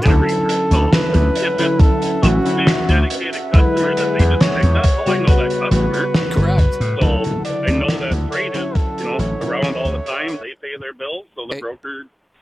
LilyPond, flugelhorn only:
\new Staff \with { instrumentName = "Flugelhorn" } { \time 4/4 \key d \major \tempo 4 = 69 a'4 b'4 a'8 fis'4 r8 | b'4 cis''4 b'8 b'4. | a'8 d''8 r8 cis''8 a'8 cis''4. | }